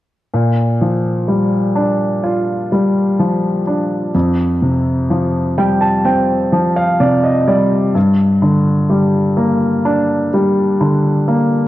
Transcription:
0.34 4.11 A#2 soft
0.81 2.68 F3 soft
1.28 2.71 G3 soft
1.75 3.62 D4 soft
2.24 4.10 F4 soft
2.72 4.11 G3 soft
3.19 4.12 F3 soft
3.67 4.13 D4 soft
4.14 7.91 F2 soft
4.62 6.49 C3 soft
5.10 6.51 F3 soft
5.58 7.44 G3 soft
5.58 5.80 G5 soft
5.81 6.03 A5 soft
6.05 7.91 C4 soft
6.05 6.72 G5 soft
6.52 7.91 F3 soft
6.76 6.99 F5 soft
7.00 7.92 C3 soft
7.00 7.22 D5 soft
7.24 7.46 D#5 soft
7.47 7.94 G3 soft
7.47 7.92 D5 soft
7.95 11.67 G2 soft
8.42 10.29 D3 soft
8.90 10.32 G3 soft
9.37 11.24 A#3 soft
9.85 11.67 D4 soft
10.34 11.67 G3 soft
10.80 11.67 D3 soft
11.28 11.67 A#3 soft

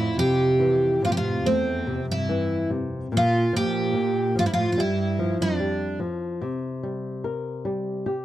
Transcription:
0.00 3.09 F2 medium
0.00 0.14 A2 medium
0.00 0.19 E4 medium
0.18 0.59 C3 soft
0.18 0.99 C3 medium
0.18 1.04 G4 medium
0.59 1.01 E3 soft
1.02 1.09 A2 medium
1.02 1.44 C3 soft
1.02 1.11 F4 medium
1.10 1.16 A#2 medium
1.10 1.17 G4 medium
1.16 1.43 A2 medium
1.16 1.46 F4 medium
1.46 2.05 E2 medium
1.46 1.86 A3 medium
1.46 2.05 C4 medium
1.87 2.28 C3 soft
2.09 2.68 G2 medium
2.09 2.69 E4 medium
2.29 2.70 E3 medium
2.70 3.11 C3 soft
3.12 3.93 A#2 medium
3.12 3.52 A#2 medium
3.17 3.54 F4 medium
3.53 4.34 A#2 medium
3.53 3.94 F3 soft
3.53 4.34 G4 medium
3.94 4.35 A#2 medium
4.35 4.44 A2 medium
4.35 4.76 F3 soft
4.35 4.45 F4 medium
4.45 4.51 G2 medium
4.45 4.52 E4 medium
4.54 4.73 A2 medium
4.54 4.71 F4 medium
4.72 4.79 A2 soft
4.72 4.79 F4 medium
4.78 5.37 G2 medium
4.78 5.18 G3 medium
4.78 5.37 E4 medium
5.19 5.59 F3 medium
5.41 5.98 F2 medium
5.41 5.98 D4 medium
5.60 6.00 G3 soft
6.00 6.40 F3 soft
6.42 8.24 C3 medium
6.83 7.23 G3 soft
7.24 7.65 A#4 soft
7.65 8.06 G3 soft
8.06 8.24 G4 medium

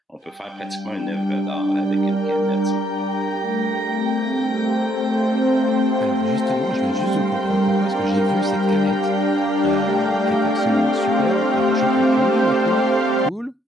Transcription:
0.23 3.42 G3 medium
0.23 13.29 G5 medium
0.44 4.38 D4 medium
0.59 13.29 F5 medium
0.97 13.29 G4 medium
1.68 3.43 A#4 medium
3.42 6.62 A3 medium
3.83 7.75 C4 medium
4.26 7.90 C5 medium
6.60 9.81 G3 medium
6.78 11.11 D4 medium
7.01 9.83 A#4 medium
9.83 13.02 A3 medium
10.45 13.29 C4 medium
11.07 13.29 C5 medium
13.03 13.29 G3 medium

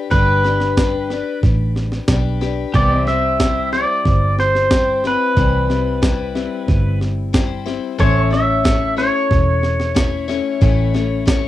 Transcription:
0.00 0.10 D4 soft
0.00 0.10 G4 medium
0.00 2.69 G4 medium
0.00 0.11 B4 medium
0.00 2.70 B4 medium
0.00 2.71 D5 medium
0.11 1.21 G1 medium
0.11 0.44 G3 medium
0.11 0.44 D4 medium
0.11 0.44 G4 medium
0.11 1.39 B4 medium
0.11 0.43 B4 medium
0.11 kick loud
0.11 snare soft
0.44 0.77 D4 soft
0.44 0.78 G4 soft
0.44 0.77 B4 soft
0.44 snare soft
0.60 snare soft
0.77 1.10 G3 medium
0.77 1.10 D4 medium
0.77 1.11 G4 medium
0.77 1.10 B4 medium
0.77 kick medium
0.77 snare medium
0.77 hi-hat pedal medium
1.10 2.08 D4 soft
1.10 2.10 G4 medium
1.10 2.09 B4 medium
1.10 snare soft
1.43 1.99 A1 medium
1.43 kick loud
1.43 snare soft
1.76 snare soft
1.92 snare soft
2.08 2.64 B1 medium
2.08 2.41 G3 medium
2.08 2.42 D4 medium
2.08 2.41 G4 medium
2.08 2.40 B4 medium
2.08 kick medium
2.08 snare loud
2.08 hi-hat pedal medium
2.41 2.74 D4 soft
2.41 2.74 G4 medium
2.41 2.74 B4 medium
2.41 snare soft
2.74 3.84 C2 medium
2.74 3.07 C3 medium
2.74 3.07 E3 medium
2.74 3.07 G3 medium
2.74 2.96 B3 medium
2.74 3.07 C4 medium
2.74 3.07 E4 medium
2.74 7.95 G4 medium
2.74 3.06 C5 medium
2.74 3.07 D5 medium
2.74 3.01 D5 medium
2.74 kick loud
2.74 snare soft
2.96 7.96 C4 medium
3.01 7.96 E5 medium
3.07 3.39 G3 soft
3.07 3.39 C4 soft
3.07 3.40 E4 soft
3.07 3.40 C5 soft
3.07 3.69 E5 medium
3.07 snare soft
3.40 3.73 G3 medium
3.40 3.73 C4 medium
3.40 3.72 E4 medium
3.40 3.71 C5 medium
3.40 kick medium
3.40 snare loud
3.40 hi-hat pedal medium
3.73 4.69 G3 soft
3.73 4.70 C4 soft
3.73 4.71 E4 soft
3.73 4.71 C5 soft
3.73 4.40 D5 medium
3.73 snare soft
4.06 5.15 G1 medium
4.06 kick loud
4.06 snare soft
4.39 5.06 C5 medium
4.39 snare soft
4.55 snare soft
4.70 5.04 G3 medium
4.70 5.04 C4 medium
4.70 5.03 E4 medium
4.70 5.05 C5 medium
4.70 kick medium
4.70 snare loud
4.70 hi-hat pedal medium
5.04 5.36 G3 soft
5.04 5.36 C4 soft
5.04 5.36 E4 soft
5.04 6.98 B4 medium
5.04 snare soft
5.36 6.46 C2 medium
5.36 5.69 C3 medium
5.36 5.70 E3 medium
5.36 5.70 G3 medium
5.36 5.69 C4 medium
5.36 5.69 E4 medium
5.36 kick loud
5.36 snare soft
5.70 6.01 G3 soft
5.70 6.02 C4 soft
5.70 6.02 E4 soft
5.70 snare soft
6.02 6.35 G3 medium
6.02 6.34 C4 medium
6.02 6.34 E4 medium
6.02 kick medium
6.02 snare medium
6.02 hi-hat pedal medium
6.35 7.32 G3 soft
6.35 7.32 C4 soft
6.35 7.34 E4 medium
6.35 snare soft
6.68 7.78 G1 medium
6.68 kick loud
6.68 snare soft
7.01 snare soft
7.33 7.66 G3 medium
7.33 7.66 C4 medium
7.33 7.65 E4 medium
7.33 7.64 C5 medium
7.33 kick medium
7.33 snare loud
7.33 hi-hat pedal medium
7.66 7.98 G3 soft
7.66 7.99 C4 medium
7.66 7.98 E4 medium
7.66 7.99 C5 medium
7.66 snare soft
7.98 9.09 A1 medium
7.98 8.32 A2 medium
7.98 8.32 E3 medium
7.98 8.31 A3 medium
7.98 8.31 C#4 medium
7.98 8.30 E4 medium
7.98 11.48 A4 medium
7.98 8.21 C5 medium
7.98 8.29 C#5 medium
7.98 8.32 C#5 medium
7.98 11.48 E5 medium
7.98 kick loud
7.98 snare soft
8.21 11.48 C#5 medium
8.30 8.63 A3 soft
8.30 8.63 C#4 soft
8.30 8.64 E4 soft
8.30 8.64 C#5 soft
8.30 8.94 E5 medium
8.30 snare soft
8.64 8.97 A3 medium
8.64 8.97 C#4 medium
8.64 8.96 E4 medium
8.64 8.95 C#5 medium
8.64 kick medium
8.64 snare loud
8.64 hi-hat pedal medium
8.97 9.94 A3 soft
8.97 9.94 C#4 soft
8.97 9.95 E4 soft
8.97 9.95 C#5 soft
8.97 11.48 C#5 medium
8.97 snare soft
9.31 10.40 E1 medium
9.31 kick loud
9.31 snare soft
9.63 snare soft
9.80 snare soft
9.95 10.28 A3 medium
9.95 10.28 C#4 medium
9.95 10.28 E4 medium
9.95 10.27 C#5 medium
9.95 kick medium
9.95 snare loud
9.95 hi-hat pedal medium
10.28 10.60 A3 soft
10.28 10.60 C#4 soft
10.28 10.61 E4 medium
10.28 10.61 C#5 medium
10.28 snare soft
10.61 11.48 A1 medium
10.61 10.94 A2 medium
10.61 10.94 E3 medium
10.61 10.94 A3 medium
10.61 10.94 C#4 medium
10.61 10.94 E4 medium
10.61 10.93 C#5 medium
10.61 kick loud
10.61 snare soft
10.94 11.24 A3 soft
10.94 11.25 C#4 soft
10.94 11.26 E4 medium
10.94 11.27 C#5 medium
10.94 snare soft
11.26 11.48 A3 medium
11.26 11.48 C#4 medium
11.26 11.48 E4 medium
11.26 11.48 C#5 medium
11.26 kick medium
11.26 snare loud
11.26 hi-hat pedal medium

